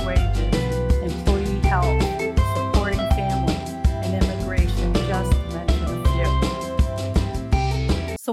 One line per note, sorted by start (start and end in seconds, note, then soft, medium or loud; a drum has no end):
0.00 0.14 F#1 medium
0.00 0.16 C4 soft
0.00 0.17 E4 medium
0.00 0.16 G4 soft
0.00 0.17 E5 loud
0.15 0.49 G1 medium
0.15 0.34 G2 medium
0.15 0.34 D3 medium
0.15 0.35 F3 medium
0.15 0.35 B3 medium
0.15 0.34 F4 medium
0.15 0.32 G4 medium
0.15 0.36 F5 loud
0.15 kick loud
0.15 closed hi-hat medium
0.33 0.52 F3 medium
0.33 0.52 B3 medium
0.33 0.53 F4 medium
0.33 0.53 G4 medium
0.33 0.54 D5 medium
0.33 snare soft
0.33 closed hi-hat medium
0.52 0.86 B1 medium
0.52 0.71 G2 medium
0.52 0.71 D3 medium
0.52 0.72 F3 medium
0.52 0.71 B3 medium
0.52 0.70 F4 medium
0.52 0.69 G4 medium
0.52 1.05 B4 medium
0.52 snare loud
0.52 closed hi-hat medium
0.70 0.88 F3 soft
0.70 0.89 B3 soft
0.70 0.90 F4 soft
0.70 0.89 G4 medium
0.70 closed hi-hat medium
0.89 1.23 D2 medium
0.89 1.08 F3 medium
0.89 1.08 B3 medium
0.89 1.07 F4 medium
0.89 1.06 G4 medium
0.89 kick loud
0.89 closed hi-hat medium
1.07 1.25 F3 medium
1.07 1.26 B3 medium
1.07 1.26 F4 medium
1.07 1.26 G4 medium
1.07 snare soft
1.07 closed hi-hat medium
1.25 1.43 D2 medium
1.25 1.45 G2 medium
1.25 1.45 D3 medium
1.25 1.45 F3 medium
1.25 1.45 B3 medium
1.25 1.44 F4 loud
1.25 1.43 G4 medium
1.25 kick medium
1.25 snare loud
1.25 closed hi-hat medium
1.44 1.62 B1 medium
1.44 1.63 F3 soft
1.44 1.63 B3 medium
1.44 1.64 F4 medium
1.44 1.63 G4 medium
1.44 closed hi-hat medium
1.63 1.96 C2 loud
1.63 1.82 C3 medium
1.63 1.82 G3 medium
1.63 1.82 C4 medium
1.63 1.81 E4 medium
1.63 1.69 G4 medium
1.63 1.79 G4 medium
1.63 kick loud
1.63 snare soft
1.63 closed hi-hat medium
1.80 2.00 C4 soft
1.80 2.00 E4 medium
1.80 2.00 G4 medium
1.80 2.01 A4 medium
1.80 snare soft
1.80 closed hi-hat medium
1.99 2.33 E2 medium
1.99 2.18 C3 medium
1.99 2.19 G3 medium
1.99 2.19 C4 medium
1.99 2.19 E4 medium
1.99 2.19 G4 medium
1.99 2.17 G4 loud
1.99 snare loud
1.99 closed hi-hat medium
2.18 2.36 C4 soft
2.18 2.37 E4 soft
2.18 2.37 G4 soft
2.18 2.24 A4 medium
2.18 closed hi-hat medium
2.36 2.70 G2 loud
2.36 2.55 G3 medium
2.36 2.56 C4 medium
2.36 2.55 E4 medium
2.36 2.54 G4 medium
2.36 2.55 C5 loud
2.36 kick loud
2.36 closed hi-hat medium
2.55 2.73 C4 soft
2.55 2.74 E4 medium
2.55 2.74 G4 medium
2.55 2.75 C5 medium
2.55 closed hi-hat medium
2.73 2.90 G2 medium
2.73 2.92 C3 medium
2.73 2.92 G3 medium
2.73 2.93 C4 medium
2.73 2.92 E4 medium
2.73 2.90 G4 loud
2.73 2.98 D5 medium
2.73 kick medium
2.73 snare loud
2.73 closed hi-hat loud
2.91 3.09 A2 medium
2.91 3.10 C4 soft
2.91 3.11 E4 soft
2.91 3.10 G4 medium
2.91 snare soft
2.91 closed hi-hat medium
2.99 3.10 E5 loud
3.10 3.44 C2 loud
3.10 3.29 C3 medium
3.10 3.29 G3 medium
3.10 3.30 C4 medium
3.10 3.30 E4 medium
3.10 3.28 G4 medium
3.10 4.36 G5 loud
3.10 kick loud
3.10 closed hi-hat medium
3.29 3.47 C4 medium
3.29 3.48 E4 soft
3.29 3.47 G4 medium
3.29 snare soft
3.29 closed hi-hat medium
3.47 3.81 E2 medium
3.47 3.66 C3 medium
3.47 3.66 G3 medium
3.47 3.66 C4 medium
3.47 3.66 E4 medium
3.47 3.65 G4 medium
3.47 snare loud
3.47 closed hi-hat medium
3.66 3.84 C4 soft
3.66 3.85 E4 medium
3.66 3.84 G4 medium
3.66 closed hi-hat medium
3.84 4.17 G2 medium
3.84 4.03 G3 medium
3.84 4.03 C4 medium
3.84 4.03 E4 medium
3.84 4.01 G4 medium
3.84 kick loud
3.84 closed hi-hat medium
4.02 4.21 C4 medium
4.02 4.21 E4 medium
4.02 4.21 G4 medium
4.02 snare soft
4.02 closed hi-hat medium
4.21 4.37 G2 medium
4.21 4.40 C3 medium
4.21 4.40 G3 medium
4.21 4.40 C4 medium
4.21 4.40 E4 loud
4.21 4.38 G4 loud
4.21 kick medium
4.21 snare loud
4.21 closed hi-hat medium
4.39 4.56 F#1 medium
4.39 4.58 C4 medium
4.39 4.58 E4 medium
4.39 4.58 G4 medium
4.39 closed hi-hat medium
4.57 4.91 G1 loud
4.57 4.76 G2 medium
4.57 4.76 D3 loud
4.57 4.76 F3 medium
4.57 4.76 B3 medium
4.57 4.75 F4 loud
4.57 4.74 G4 loud
4.57 kick loud
4.57 closed hi-hat medium
4.75 4.94 F3 medium
4.75 4.94 B3 medium
4.75 4.95 F4 medium
4.75 4.94 G4 medium
4.75 snare soft
4.75 closed hi-hat medium
4.94 5.28 B1 medium
4.94 5.13 G2 medium
4.94 5.13 D3 medium
4.94 5.13 F3 medium
4.94 5.13 B3 medium
4.94 5.12 F4 medium
4.94 5.10 G4 medium
4.94 5.13 D5 medium
4.94 snare loud
4.94 closed hi-hat medium
5.12 5.29 F3 soft
5.12 5.30 B3 soft
5.12 5.32 F4 medium
5.12 5.31 G4 soft
5.12 5.32 B4 medium
5.12 closed hi-hat medium
5.30 5.64 D2 medium
5.30 5.49 F3 medium
5.30 5.50 B3 medium
5.30 5.49 F4 medium
5.30 5.48 G4 medium
5.30 5.68 D5 loud
5.30 kick loud
5.30 closed hi-hat medium
5.49 5.68 F3 soft
5.49 5.69 B3 soft
5.49 5.69 F4 soft
5.49 5.68 G4 medium
5.49 closed hi-hat medium
5.68 5.85 D2 medium
5.68 5.87 G2 medium
5.68 5.87 D3 medium
5.68 5.87 F3 medium
5.68 5.87 B3 medium
5.68 5.86 F4 medium
5.68 5.85 G4 medium
5.68 5.87 E5 loud
5.68 kick medium
5.68 snare loud
5.68 closed hi-hat medium
5.86 6.03 B1 medium
5.86 6.05 F3 soft
5.86 6.05 B3 medium
5.86 6.06 F4 medium
5.86 6.05 G4 medium
5.86 6.04 D5 loud
5.86 closed hi-hat medium
6.04 6.38 C2 loud
6.04 6.23 C3 medium
6.04 6.23 G3 medium
6.04 6.24 C4 medium
6.04 6.23 E4 medium
6.04 6.21 G4 medium
6.04 6.23 C5 loud
6.04 kick loud
6.04 snare soft
6.04 closed hi-hat medium
6.23 6.42 C4 soft
6.23 6.42 E4 medium
6.23 6.41 G4 medium
6.23 7.30 C5 medium
6.23 snare soft
6.23 closed hi-hat medium
6.42 6.75 E2 medium
6.42 6.60 C3 medium
6.42 6.60 G3 medium
6.42 6.61 C4 medium
6.42 6.60 E4 medium
6.42 6.58 G4 loud
6.42 snare loud
6.42 closed hi-hat medium
6.60 6.78 C4 soft
6.60 6.79 E4 medium
6.60 6.78 G4 medium
6.60 closed hi-hat medium
6.77 7.11 G2 medium
6.77 6.96 G3 medium
6.77 6.97 C4 medium
6.77 6.96 E4 medium
6.77 6.95 G4 medium
6.77 kick loud
6.77 closed hi-hat medium
6.96 7.14 C4 soft
6.96 7.15 E4 medium
6.96 7.15 G4 medium
6.96 snare soft
6.96 closed hi-hat medium
7.14 7.32 G2 medium
7.14 7.33 C3 medium
7.14 7.34 G3 medium
7.14 7.34 C4 medium
7.14 7.34 E4 medium
7.14 7.32 G4 medium
7.14 kick medium
7.14 snare loud
7.14 closed hi-hat medium
7.33 7.50 A2 medium
7.33 7.51 C4 medium
7.33 7.52 E4 soft
7.33 7.52 G4 medium
7.33 closed hi-hat medium
7.51 7.85 C2 loud
7.51 7.70 C3 medium
7.51 7.71 G3 medium
7.51 7.71 C4 medium
7.51 7.70 E4 medium
7.51 7.71 G4 medium
7.51 7.69 G4 medium
7.51 kick loud
7.51 crash loud
7.70 7.88 C4 soft
7.70 7.89 E4 medium
7.70 7.89 G4 medium
7.70 7.90 A4 medium
7.70 closed hi-hat medium
7.88 8.16 E2 medium
7.88 8.07 C3 medium
7.88 8.07 G3 medium
7.88 8.08 C4 medium
7.88 8.07 E4 medium
7.88 8.08 G4 medium
7.88 8.05 G4 medium
7.88 snare loud
7.88 closed hi-hat medium
8.07 8.16 C4 soft
8.07 8.16 E4 soft
8.07 8.16 G4 medium
8.07 8.16 A4 medium
8.07 closed hi-hat medium